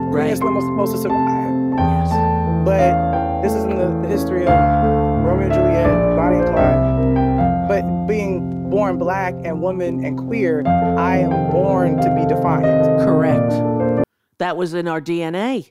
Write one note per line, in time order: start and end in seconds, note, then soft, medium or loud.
0.00 0.39 F2 medium
0.00 0.30 C3 soft
0.00 0.76 A3 soft
0.00 1.81 F5 medium
0.00 0.43 A5 medium
0.07 0.63 C4 soft
0.41 0.97 C3 soft
0.41 1.10 C6 medium
0.76 1.31 A3 soft
1.10 1.65 C3 soft
1.10 1.70 A5 medium
1.45 1.79 C4 soft
1.72 1.79 A5 medium
1.78 3.09 E2 medium
1.78 2.12 G5 medium
2.11 2.66 A3 soft
2.11 2.79 A5 medium
2.46 3.00 E3 medium
2.79 3.33 C#4 medium
2.79 3.12 F5 medium
3.13 3.66 E3 medium
3.13 3.80 G5 medium
3.45 4.00 A3 medium
3.80 4.35 E3 medium
4.13 4.48 C#4 medium
4.47 5.82 D2 medium
4.47 5.50 F5 loud
4.82 5.37 A3 medium
5.16 5.72 A2 medium
5.50 5.87 D4 medium
5.50 5.86 E5 loud
5.84 6.57 A#1 medium
5.84 6.40 D5 loud
6.22 6.56 D4 medium
6.22 6.56 F4 medium
6.39 6.59 C5 medium
6.57 7.35 C2 medium
6.57 7.16 E5 loud
6.97 7.34 C4 soft
6.97 7.34 A#4 medium
7.16 7.37 G5 medium
7.38 9.01 F2 medium
7.38 9.87 F5 medium
7.83 8.49 F3 soft
8.23 8.89 C3 soft
8.64 9.29 C4 soft
9.04 9.70 C3 soft
9.46 10.12 F3 soft
9.86 10.51 C3 soft
10.27 10.65 C4 soft
10.65 11.95 F2 medium
10.65 11.32 F5 medium
10.82 11.08 A4 medium
10.98 11.25 C4 medium
11.14 11.41 D#3 soft
11.31 11.58 C3 soft
11.31 11.98 G5 medium
11.49 11.75 A4 medium
11.66 11.92 C4 soft
11.82 12.09 D#3 soft
11.98 12.26 C3 soft
11.98 12.65 F5 medium
12.16 12.42 A4 medium
12.32 12.58 C4 medium
12.47 12.74 D#3 soft
12.63 12.91 C3 soft
12.63 13.30 D#5 medium
12.80 13.07 A4 soft
12.95 13.23 C4 soft
13.12 13.30 D#3 soft
13.29 14.04 A#2 medium
13.29 13.80 D5 medium
13.48 13.74 D4 soft
13.65 13.91 A4 soft
13.80 14.04 A#3 soft
13.80 13.97 C5 medium
13.97 14.04 D3 soft
13.97 14.04 D5 medium